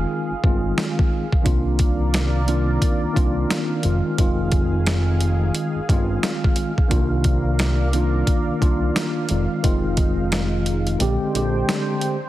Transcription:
0.00 0.32 D#3 loud
0.00 1.42 D#3 medium
0.00 0.33 G#3 medium
0.00 0.33 C4 medium
0.00 0.33 F4 loud
0.00 1.42 G#4 medium
0.00 1.42 F5 medium
0.30 0.35 G1 soft
0.44 0.73 G1 loud
0.44 1.24 D#3 medium
0.44 1.25 G#3 medium
0.44 1.25 C4 medium
0.44 1.26 F4 loud
0.44 kick loud
0.78 snare loud
0.99 kick loud
1.33 kick medium
1.42 2.78 C2 loud
1.42 2.40 D#3 medium
1.42 9.26 D#3 medium
1.42 2.40 A#3 medium
1.42 2.40 C4 medium
1.42 2.41 D4 medium
1.42 2.41 F4 loud
1.42 3.82 A#4 medium
1.42 3.82 D5 medium
1.42 10.96 F5 medium
1.42 kick loud
1.42 closed hi-hat medium
1.79 kick medium
1.79 closed hi-hat medium
2.14 snare loud
2.14 closed hi-hat medium
2.46 3.11 D#3 medium
2.46 3.11 A#3 medium
2.46 3.12 C4 medium
2.46 3.12 D4 medium
2.46 3.12 F4 loud
2.46 closed hi-hat medium
2.82 kick medium
2.82 closed hi-hat medium
3.03 3.08 C2 soft
3.13 3.45 C2 loud
3.13 3.78 D#3 loud
3.13 3.78 A#3 medium
3.13 3.79 C4 medium
3.13 3.79 D4 medium
3.13 3.80 F4 loud
3.13 kick loud
3.17 closed hi-hat medium
3.50 snare loud
3.50 closed hi-hat medium
3.82 4.02 F1 loud
3.82 4.15 D#3 medium
3.82 4.16 G#3 medium
3.82 4.16 C4 medium
3.82 4.17 F4 medium
3.82 6.89 G#4 medium
3.82 closed hi-hat medium
4.17 5.51 F1 loud
4.17 5.77 D#3 loud
4.17 5.78 G#3 medium
4.17 5.78 C4 medium
4.17 5.79 F4 loud
4.17 kick loud
4.17 closed hi-hat medium
4.52 kick medium
4.52 closed hi-hat medium
4.87 snare loud
4.87 closed hi-hat medium
5.21 closed hi-hat medium
5.55 closed hi-hat medium
5.75 5.81 G1 soft
5.89 6.18 G1 loud
5.89 6.70 D#3 medium
5.89 6.70 G#3 medium
5.89 6.71 C4 medium
5.89 6.71 F4 loud
5.89 kick loud
5.89 closed hi-hat medium
6.23 snare loud
6.23 closed hi-hat medium
6.44 kick loud
6.56 closed hi-hat medium
6.78 kick medium
6.88 8.23 C2 loud
6.88 7.85 D#3 medium
6.88 7.86 A#3 medium
6.88 7.86 D4 medium
6.88 7.87 F4 loud
6.88 kick loud
6.88 closed hi-hat medium
6.92 9.28 A#4 medium
6.92 9.28 D5 medium
7.24 kick medium
7.24 closed hi-hat medium
7.59 snare loud
7.59 closed hi-hat medium
7.93 8.57 D#3 medium
7.93 8.57 A#3 medium
7.93 8.58 D4 medium
7.93 8.58 F4 loud
7.93 closed hi-hat medium
8.27 kick medium
8.27 closed hi-hat medium
8.48 8.53 C2 soft
8.59 8.91 C2 loud
8.59 9.24 D#3 medium
8.59 9.25 A#3 medium
8.59 9.25 D4 medium
8.59 9.26 F4 loud
8.59 kick loud
8.59 closed hi-hat medium
8.96 snare loud
8.96 closed hi-hat medium
9.29 9.47 F1 medium
9.29 9.61 D#3 medium
9.29 12.29 G#3 medium
9.29 9.62 G#3 medium
9.29 9.62 C4 medium
9.29 10.98 D#4 medium
9.29 9.63 F4 medium
9.29 closed hi-hat medium
9.62 10.96 F1 loud
9.62 10.99 D#3 medium
9.62 10.99 G#3 medium
9.62 10.99 C4 medium
9.62 11.01 F4 loud
9.62 kick loud
9.62 closed hi-hat loud
9.97 kick medium
9.97 closed hi-hat medium
10.32 snare loud
10.32 closed hi-hat medium
10.66 closed hi-hat medium
10.87 closed hi-hat medium
10.98 11.18 A#1 loud
10.98 11.31 D3 loud
10.98 11.32 G#3 medium
10.98 11.32 C4 medium
10.98 12.29 D4 medium
10.98 11.33 G4 loud
10.98 12.29 C5 medium
10.98 12.29 G5 medium
10.98 closed hi-hat medium
11.21 11.26 A#1 soft
11.33 11.63 A#1 loud
11.33 12.14 D3 medium
11.33 12.15 G#3 medium
11.33 12.15 C4 medium
11.33 12.16 G4 loud
11.33 closed hi-hat medium
11.69 snare loud
11.69 closed hi-hat medium
12.01 closed hi-hat medium

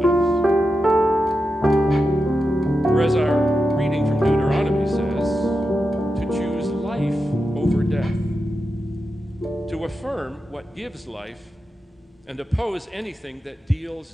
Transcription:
0.00 1.60 D2 soft
0.00 1.62 D3 soft
0.00 1.24 F3 soft
0.00 1.24 A3 soft
0.00 1.27 D4 medium
0.00 0.45 F4 medium
0.44 0.86 G4 medium
0.84 1.66 A4 medium
1.62 4.15 D2 soft
1.62 2.83 G4 medium
1.87 2.18 D3 soft
2.06 2.37 F#3 soft
2.26 2.57 C4 soft
2.47 2.78 F#3 soft
2.66 2.98 D3 soft
2.85 3.20 A2 soft
2.85 3.28 F#4 medium
3.08 3.42 F#3 soft
3.28 3.66 C4 soft
3.28 4.22 D4 medium
3.53 3.90 F#3 soft
3.76 4.14 D3 soft
4.00 4.23 A2 soft
4.22 7.61 D2 soft
4.22 5.16 G4 medium
4.47 4.83 D3 soft
4.69 5.07 G3 soft
4.93 5.32 A#3 soft
5.17 5.59 D4 soft
5.44 5.87 A#3 soft
5.69 6.16 G3 soft
5.99 6.49 D4 soft
6.29 6.83 A#3 soft
6.62 7.19 G3 soft
6.97 7.52 D3 soft
7.32 7.64 A#2 soft
7.62 11.21 D1 soft
7.62 11.22 A1 soft
7.62 9.39 F4 soft
9.41 12.98 F4 soft
9.41 13.00 A4 soft
9.41 13.02 D5 soft

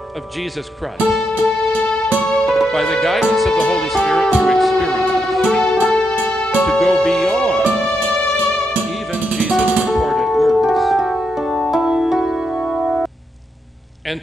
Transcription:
0.00 0.45 G4 medium
0.00 1.00 A4 medium
0.00 0.92 B4 medium
0.00 1.25 D5 medium
1.00 1.35 A4 medium
1.00 1.38 A4 medium
1.00 1.35 A4 medium
1.00 riq medium
1.37 2.07 A4 medium
1.37 2.14 A4 medium
1.37 3.21 A4 medium
1.37 riq soft
1.75 riq soft
2.12 2.55 C#5 medium
2.12 2.49 C#5 medium
2.12 2.50 C#5 medium
2.12 riq medium
2.48 2.60 B4 medium
2.48 2.62 B4 medium
2.56 5.11 C#5 medium
2.61 5.34 B4 medium
2.61 3.18 B4 medium
2.61 3.23 B4 medium
2.86 riq soft
3.22 5.45 A4 medium
3.22 3.95 A4 medium
3.22 4.33 A4 medium
3.22 riq medium
3.60 riq soft
3.95 4.38 G4 medium
3.95 4.35 G4 medium
3.95 riq soft
4.32 4.39 F#4 medium
4.32 5.45 F#4 medium
4.32 5.33 F#4 medium
4.32 riq medium
4.40 4.46 F#4 soft
4.46 4.55 F#4 medium
4.56 4.63 F#4 medium
4.63 4.71 F#4 medium
4.71 4.80 F#4 soft
4.80 4.87 F#4 medium
4.87 4.94 F#4 medium
4.95 5.01 F#4 medium
5.01 5.09 F#4 soft
5.07 5.17 F#4 medium
5.07 riq soft
5.17 5.23 F#4 medium
5.24 5.31 F#4 medium
5.32 5.83 F#4 soft
5.38 5.44 B4 medium
5.44 5.80 A4 medium
5.44 5.81 A4 medium
5.44 5.82 A4 medium
5.44 riq medium
5.77 8.91 G4 medium
5.77 6.55 A4 medium
5.77 riq soft
5.82 8.75 A4 medium
5.82 6.51 A4 medium
6.18 riq soft
6.53 7.28 C#5 medium
6.53 7.65 C#5 medium
6.53 7.71 C#5 medium
6.53 riq medium
7.29 7.67 C#5 medium
7.29 riq soft
7.58 9.88 E5 medium
7.65 10.11 D5 loud
7.65 9.13 D5 medium
7.65 riq medium
8.02 riq soft
8.39 riq soft
8.76 riq medium
9.13 riq soft
9.21 riq soft
9.31 riq medium
9.40 riq medium
9.49 10.68 F#4 medium
9.49 riq medium
9.59 riq medium
9.68 riq medium
9.76 riq medium
9.87 9.95 A4 medium
9.95 10.04 A4 medium
10.04 10.10 A4 medium
10.10 10.18 A4 soft
10.19 10.26 A4 soft
10.26 10.34 A4 soft
10.34 10.41 A4 soft
10.42 10.49 A4 soft
10.49 13.06 A4 medium
10.63 10.74 G4 medium
10.69 10.82 F#4 medium
10.76 10.90 G4 medium
10.91 11.05 G4 medium
10.99 12.11 F#4 medium
11.37 13.06 D4 medium
11.73 13.06 E4 medium
12.12 13.06 F#4 medium

